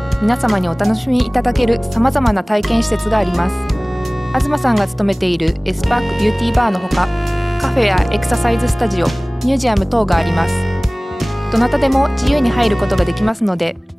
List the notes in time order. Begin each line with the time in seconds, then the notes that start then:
Already playing: B1 D#3 F3 F#3 A#3 C#4
0.12 kick, closed hi-hat
0.48 cross-stick, closed hi-hat
0.84 F#5, closed hi-hat
1.20 G1 C#6, kick, closed hi-hat
1.51 F#3 G#3
1.55 F#1 A#3 C#4, kick, closed hi-hat
1.62 F4
1.92 closed hi-hat
2.26 G#1, kick, closed hi-hat
2.63 G#1 D#4, cross-stick, closed hi-hat
2.99 closed hi-hat
3.19 F4
3.34 C2 G#4, closed hi-hat
3.67 B1 D3 G#3, kick, closed hi-hat
3.72 B3 C#4 F#4
3.77 F#4
4.05 closed hi-hat
4.40 kick, closed hi-hat
4.76 cross-stick, closed hi-hat
5.13 closed hi-hat
5.48 G1, kick, closed hi-hat
5.78 F#3 G#3
5.83 F#1 C#3 F#3 A#3 C#4 A#4, kick, closed hi-hat
5.90 F5
6.19 closed hi-hat
6.54 F#4, kick, closed hi-hat
6.90 G#1 F4, snare, closed hi-hat
7.27 closed hi-hat
7.62 C2, closed hi-hat
7.92 D#3 F#3
7.97 B1 F3 A#3 C#4 D#4 G#4, kick, closed hi-hat
8.01 F4
8.34 closed hi-hat
8.69 kick, closed hi-hat
9.05 snare, closed hi-hat
9.41 closed hi-hat
9.77 G1, kick, closed hi-hat
10.09 F#3 G#3 F#4, kick, closed hi-hat
10.13 F#1 C#3 A#3 F#4 G#4 F5 A#5
10.17 C#4 A#4 F5
10.49 closed hi-hat
10.83 kick, closed hi-hat
10.88 F#4
11.20 G#1 G#4, snare, closed hi-hat
11.56 A#4, closed hi-hat
11.89 C2 G4, closed hi-hat
11.96 G#4
12.22 D3 G#3
12.26 B1 G#3 B3 F#4 B4 B5, kick, closed hi-hat
12.31 C#4 F#4
12.63 closed hi-hat
12.98 kick, closed hi-hat